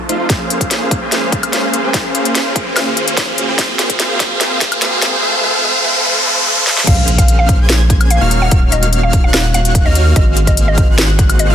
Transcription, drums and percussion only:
0.09 closed hi-hat
0.30 kick, snare, closed hi-hat
0.50 closed hi-hat
0.61 kick, closed hi-hat
0.71 snare, closed hi-hat
0.91 kick, closed hi-hat
1.12 snare, closed hi-hat
1.32 kick, closed hi-hat
1.43 closed hi-hat, high woodblock
1.53 snare, closed hi-hat
1.74 closed hi-hat
1.94 kick, snare, closed hi-hat
2.15 closed hi-hat
2.25 closed hi-hat
2.35 snare, closed hi-hat
2.56 kick, closed hi-hat
2.76 snare, closed hi-hat, high woodblock
2.97 closed hi-hat
3.08 closed hi-hat
3.17 kick, snare, closed hi-hat
3.38 closed hi-hat
3.58 kick, snare, closed hi-hat
3.79 snare, closed hi-hat
3.90 kick, closed hi-hat
4.00 snare, closed hi-hat
4.20 kick, snare, closed hi-hat
4.41 snare, closed hi-hat
4.61 kick, snare, closed hi-hat
4.72 closed hi-hat, high woodblock
4.82 snare, closed hi-hat
5.02 snare, closed hi-hat
6.67 snare
6.77 snare
6.87 kick, closed hi-hat, crash
7.08 closed hi-hat
7.18 kick, closed hi-hat
7.28 closed hi-hat
7.49 kick, closed hi-hat
7.69 snare, closed hi-hat
7.90 kick, closed hi-hat
8.01 closed hi-hat, high woodblock
8.10 closed hi-hat
8.31 closed hi-hat
8.51 kick, closed hi-hat
8.72 closed hi-hat
8.83 closed hi-hat
8.93 closed hi-hat
9.13 kick, closed hi-hat
9.34 snare, closed hi-hat, high woodblock
9.54 closed hi-hat
9.65 closed hi-hat
9.75 kick, closed hi-hat
9.95 closed hi-hat
10.16 kick, closed hi-hat
10.37 closed hi-hat
10.47 kick, closed hi-hat
10.57 closed hi-hat
10.78 kick, closed hi-hat
10.98 snare, closed hi-hat
11.19 kick, closed hi-hat
11.30 closed hi-hat, high woodblock
11.39 closed hi-hat

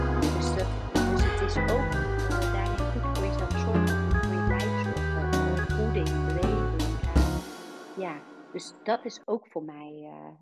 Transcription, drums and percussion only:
0.22 kick, snare, hi-hat pedal, ride
0.47 ride
0.59 kick, ride
0.95 kick, snare, hi-hat pedal, ride
1.19 kick, crash
1.68 hi-hat pedal, ride
1.92 ride
2.05 kick
2.18 snare
2.30 snare
2.42 cross-stick, hi-hat pedal, ride
2.66 ride
2.78 kick, ride
3.15 hi-hat pedal, ride
3.38 ride
3.51 kick, ride
3.87 cross-stick, hi-hat pedal, ride
4.11 kick, ride
4.23 kick, ride
4.47 kick
4.60 hi-hat pedal, ride
4.84 ride
4.96 kick, ride
5.33 cross-stick, hi-hat pedal, ride
5.57 ride
5.69 kick, ride
6.06 hi-hat pedal, ride
6.30 ride
6.42 kick, ride
6.79 cross-stick, snare, hi-hat pedal, ride
7.03 kick, ride
7.16 kick, snare, open hi-hat

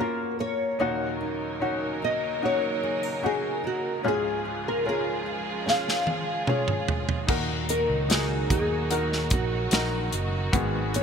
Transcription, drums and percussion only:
5.68 snare
5.88 snare
6.07 high tom
6.47 mid tom
6.68 mid tom
6.88 floor tom
7.09 floor tom
7.28 kick, crash
7.69 closed hi-hat
8.10 snare, closed hi-hat
8.50 kick, closed hi-hat
8.91 closed hi-hat
9.12 snare
9.30 kick, closed hi-hat
9.71 snare, closed hi-hat
10.13 closed hi-hat
10.53 kick, closed hi-hat
10.94 closed hi-hat

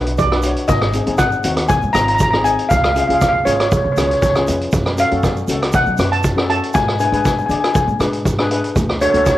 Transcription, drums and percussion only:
0.06 closed hi-hat
0.17 kick, closed hi-hat, shaker
0.32 cross-stick
0.42 closed hi-hat, shaker
0.56 closed hi-hat
0.68 kick, closed hi-hat, shaker
0.82 cross-stick
0.93 closed hi-hat, shaker
1.07 closed hi-hat, shaker
1.18 kick, cross-stick, closed hi-hat, shaker
1.32 shaker
1.44 closed hi-hat, shaker
1.57 cross-stick, closed hi-hat
1.69 kick, closed hi-hat, shaker
1.82 shaker
1.94 cross-stick, closed hi-hat, shaker
2.08 closed hi-hat
2.19 kick, closed hi-hat, shaker
2.33 cross-stick
2.45 closed hi-hat, shaker
2.59 closed hi-hat
2.71 kick, closed hi-hat, shaker
2.84 cross-stick, shaker
2.96 closed hi-hat, shaker
3.10 closed hi-hat
3.21 kick, cross-stick, closed hi-hat, shaker
3.47 closed hi-hat, shaker
3.60 cross-stick, closed hi-hat
3.72 kick, closed hi-hat, shaker
3.97 cross-stick, closed hi-hat, shaker
4.11 closed hi-hat
4.22 kick, closed hi-hat, shaker
4.35 cross-stick, shaker
4.48 closed hi-hat, shaker
4.61 closed hi-hat
4.72 kick, closed hi-hat, shaker
4.86 cross-stick
4.98 closed hi-hat, shaker
5.11 closed hi-hat, shaker
5.23 kick, cross-stick, closed hi-hat, shaker
5.36 shaker
5.48 closed hi-hat, shaker
5.63 cross-stick, closed hi-hat
5.72 kick, closed hi-hat, shaker
5.86 shaker
5.97 cross-stick, closed hi-hat, shaker
6.13 closed hi-hat
6.23 kick, closed hi-hat, shaker
6.38 cross-stick
6.50 closed hi-hat
6.63 closed hi-hat
6.74 kick, closed hi-hat, shaker
6.88 cross-stick
6.99 closed hi-hat, shaker
7.13 closed hi-hat, shaker
7.25 kick, cross-stick, closed hi-hat, shaker
7.38 shaker
7.50 closed hi-hat, shaker
7.64 cross-stick, closed hi-hat
7.75 kick, closed hi-hat, shaker
7.88 shaker
8.00 cross-stick, closed hi-hat, shaker
8.13 closed hi-hat
8.25 kick, closed hi-hat, shaker
8.39 cross-stick
8.51 closed hi-hat
8.64 closed hi-hat
8.76 kick, closed hi-hat, shaker
8.89 cross-stick
9.01 closed hi-hat, shaker
9.14 closed hi-hat, shaker
9.26 kick, cross-stick, closed hi-hat, shaker

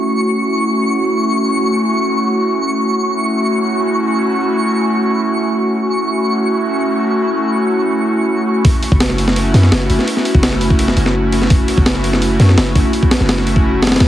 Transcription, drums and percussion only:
8.65 kick, open hi-hat
8.83 open hi-hat
8.92 kick
9.00 snare, open hi-hat
9.10 snare
9.18 open hi-hat
9.28 snare
9.36 open hi-hat
9.54 snare, open hi-hat
9.63 snare
9.72 snare, open hi-hat
9.90 open hi-hat
9.99 snare
10.08 open hi-hat
10.17 snare
10.25 open hi-hat
10.35 kick
10.43 snare, open hi-hat
10.52 snare
10.61 open hi-hat
10.70 kick
10.79 open hi-hat
10.88 snare
10.97 open hi-hat
11.06 snare
11.32 open hi-hat
11.42 snare
11.50 kick, open hi-hat
11.68 open hi-hat
11.78 kick
11.86 snare, open hi-hat
11.95 snare
12.04 open hi-hat
12.13 snare
12.22 open hi-hat
12.40 snare, open hi-hat
12.49 snare
12.58 snare, open hi-hat
12.75 kick, open hi-hat
12.93 open hi-hat
13.03 kick
13.11 snare, open hi-hat
13.20 snare
13.29 snare, open hi-hat
13.38 snare
13.47 open hi-hat
13.56 kick
13.82 snare, open hi-hat
13.87 snare, open hi-hat
13.92 snare, open hi-hat
13.96 snare, open hi-hat
14.00 snare, open hi-hat

